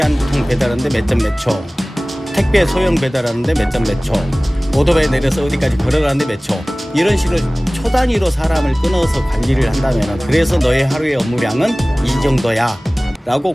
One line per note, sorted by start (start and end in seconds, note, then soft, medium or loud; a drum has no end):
0.02 0.60 F#1 loud
0.02 kick loud
0.02 closed hi-hat medium
0.02 crash loud
0.02 shekere medium
0.20 0.29 C#4 medium
0.20 0.29 E4 medium
0.20 0.29 F#4 medium
0.20 0.29 A4 loud
0.20 closed hi-hat medium
0.20 shekere soft
0.32 0.41 C#4 medium
0.32 0.41 E4 medium
0.32 0.41 F#4 medium
0.32 0.41 A4 medium
0.32 shekere medium
0.50 shekere soft
0.61 1.18 C#2 medium
0.61 snare loud
0.61 closed hi-hat medium
0.61 shekere medium
0.79 closed hi-hat medium
0.79 shekere soft
0.91 kick medium
0.91 shekere medium
1.08 kick loud
1.08 snare soft
1.08 shekere soft
1.20 1.38 E5 medium
1.20 closed hi-hat medium
1.20 shekere medium
1.38 closed hi-hat medium
1.49 1.59 C#4 medium
1.49 1.59 E4 medium
1.49 1.59 F#4 medium
1.49 1.59 A4 medium
1.49 snare soft
1.49 shekere medium
1.68 shekere soft
1.78 snare loud
1.78 closed hi-hat medium
1.78 shekere medium
1.97 2.52 C#4 medium
1.97 2.52 E4 medium
1.97 2.52 F#4 medium
1.97 2.52 A4 loud
1.97 snare medium
1.97 closed hi-hat medium
1.97 shekere soft
2.09 shekere medium
2.26 2.34 A5 loud
2.26 closed hi-hat soft
2.26 shekere soft
2.38 2.95 F#1 medium
2.38 2.50 A5 medium
2.38 kick loud
2.38 closed hi-hat medium
2.38 shekere medium
2.56 2.65 C#4 medium
2.56 2.65 E4 medium
2.56 2.65 F#4 medium
2.56 2.65 A4 loud
2.56 closed hi-hat medium
2.56 shekere soft
2.67 2.76 C#4 medium
2.67 2.76 E4 medium
2.67 2.76 F#4 medium
2.67 2.76 A4 medium
2.67 2.85 B5 loud
2.67 shekere medium
2.86 shekere soft
2.97 snare loud
2.97 closed hi-hat medium
2.97 shekere medium
3.15 closed hi-hat medium
3.15 shekere soft
3.27 shekere loud
3.44 kick loud
3.44 snare soft
3.44 shekere soft
3.55 3.71 E1 loud
3.55 3.67 F#5 medium
3.55 closed hi-hat medium
3.55 shekere medium
3.74 4.00 E1 loud
3.74 3.81 F#5 medium
3.74 snare medium
3.74 closed hi-hat medium
3.85 3.94 C#4 medium
3.85 3.94 E4 medium
3.85 3.94 F#4 medium
3.85 3.94 A4 medium
3.85 shekere loud
4.02 4.42 F#1 medium
4.02 shekere soft
4.14 snare loud
4.14 closed hi-hat medium
4.14 shekere medium
4.33 4.72 C#4 medium
4.33 4.72 E4 medium
4.33 4.72 F#4 medium
4.33 4.72 A4 medium
4.33 kick loud
4.33 closed hi-hat medium
4.33 shekere soft
4.43 4.72 F#1 loud
4.43 shekere loud
4.62 closed hi-hat soft
4.62 shekere soft
4.73 5.30 E1 loud
4.73 kick loud
4.73 closed hi-hat medium
4.73 shekere medium
4.91 5.00 B3 medium
4.91 5.00 D4 medium
4.91 5.00 E4 medium
4.91 5.00 A4 loud
4.91 closed hi-hat medium
4.91 shekere soft
5.02 5.12 B3 medium
5.02 5.12 D4 medium
5.02 5.12 E4 medium
5.02 5.12 A4 medium
5.02 shekere medium
5.21 shekere soft
5.32 5.89 B1 medium
5.32 snare loud
5.32 closed hi-hat medium
5.32 shekere medium
5.50 closed hi-hat medium
5.50 shekere soft
5.61 kick medium
5.61 shekere loud
5.79 kick loud
5.79 snare soft
5.79 shekere soft
5.91 6.08 E5 medium
5.91 closed hi-hat medium
5.91 shekere medium
6.09 closed hi-hat medium
6.20 6.29 B3 medium
6.20 6.29 D4 medium
6.20 6.29 E4 medium
6.20 6.29 A4 medium
6.20 snare soft
6.20 shekere medium
6.39 shekere soft
6.49 snare loud
6.49 closed hi-hat medium
6.49 shekere medium
6.67 7.22 B3 medium
6.67 7.22 D4 medium
6.67 7.22 E4 medium
6.67 7.22 A4 medium
6.67 snare medium
6.67 closed hi-hat medium
6.67 shekere soft
6.79 shekere loud
6.97 7.04 A5 medium
6.97 closed hi-hat soft
6.97 shekere soft
7.08 7.65 E1 loud
7.08 7.20 A5 medium
7.08 kick loud
7.08 shekere medium
7.17 closed hi-hat medium
7.26 7.35 B3 medium
7.26 7.35 D4 medium
7.26 7.35 E4 medium
7.26 7.35 A4 loud
7.26 closed hi-hat medium
7.26 shekere soft
7.37 7.47 B3 medium
7.37 7.47 D4 medium
7.37 7.47 E4 medium
7.37 7.47 A4 medium
7.37 shekere medium
7.56 shekere soft
7.67 7.82 A1 medium
7.67 snare loud
7.67 closed hi-hat medium
7.67 shekere medium
7.85 8.12 A1 loud
7.85 7.96 F#5 medium
7.85 closed hi-hat medium
7.85 shekere soft
7.97 shekere loud
8.15 kick loud
8.15 snare soft
8.15 shekere soft
8.26 closed hi-hat medium
8.26 shekere soft
8.44 9.00 B1 medium
8.44 snare soft
8.44 closed hi-hat medium
8.55 8.64 B3 medium
8.55 8.64 D4 medium
8.55 8.64 E4 medium
8.55 8.64 A4 medium
8.55 8.70 A5 loud
8.55 shekere medium
8.73 9.32 B5 medium
8.73 shekere soft
8.84 snare loud
8.84 closed hi-hat medium
8.84 shekere medium
9.02 9.42 E1 loud
9.02 9.42 B3 medium
9.02 9.42 D4 medium
9.02 9.42 E4 medium
9.02 9.42 A4 medium
9.02 kick loud
9.02 closed hi-hat medium
9.02 shekere soft
9.14 kick medium
9.14 shekere loud
9.32 closed hi-hat soft
9.32 shekere soft
9.43 10.01 F#1 loud
9.43 kick loud
9.43 closed hi-hat medium
9.43 shekere soft
9.61 9.70 C#4 medium
9.61 9.70 E4 medium
9.61 9.70 F#4 medium
9.61 9.70 A4 loud
9.61 closed hi-hat medium
9.61 shekere soft
9.72 9.82 C#4 medium
9.72 9.82 E4 medium
9.72 9.82 F#4 medium
9.72 9.82 A4 medium
9.72 shekere medium
9.91 shekere soft
10.02 10.59 C#2 medium
10.02 snare loud
10.02 closed hi-hat medium
10.02 shekere soft
10.20 closed hi-hat medium
10.20 shekere soft
10.32 kick medium
10.32 shekere loud
10.50 kick loud
10.50 snare soft
10.50 shekere soft
10.61 10.79 E5 medium
10.61 closed hi-hat medium
10.61 shekere soft
10.79 closed hi-hat medium
10.90 11.00 C#4 medium
10.90 11.00 E4 medium
10.90 11.00 F#4 medium
10.90 11.00 A4 medium
10.90 snare soft
10.90 shekere loud
11.09 shekere soft
11.20 snare loud
11.20 closed hi-hat medium
11.20 shekere medium
11.38 11.93 C#4 medium
11.38 11.93 E4 medium
11.38 11.93 F#4 medium
11.38 11.93 A4 medium
11.38 snare medium
11.38 closed hi-hat medium
11.38 shekere soft
11.50 shekere medium
11.68 11.75 A5 medium
11.68 closed hi-hat soft
11.68 shekere soft
11.79 12.36 F#1 loud
11.79 11.91 A5 medium
11.79 kick loud
11.79 closed hi-hat medium
11.79 shekere soft
11.97 12.06 C#4 medium
11.97 12.06 E4 medium
11.97 12.06 F#4 medium
11.97 12.06 A4 loud
11.97 closed hi-hat medium
11.97 shekere soft
12.08 12.17 C#4 medium
12.08 12.17 E4 medium
12.08 12.17 F#4 medium
12.08 12.17 A4 medium
12.08 12.26 B5 loud
12.08 shekere medium
12.26 shekere soft
12.38 snare loud
12.38 closed hi-hat medium
12.38 shekere medium
12.56 closed hi-hat medium
12.56 shekere soft
12.68 shekere medium
12.86 kick loud
12.86 snare soft
12.86 shekere soft
12.96 13.12 E1 medium
12.96 13.09 F#5 medium
12.96 closed hi-hat medium
12.96 shekere soft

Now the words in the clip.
한통 배달하는데 몇점몇 초, 택배 소형 배달하는데 몇점몇 초, 오토바이 내려서 어디까지 걸어가는데 몇 초, 이런 식으로 초 단위로 사람을 끊어서 관리를 한다면은 그래서 너의 하루의 업무량은 이 정도야. 라고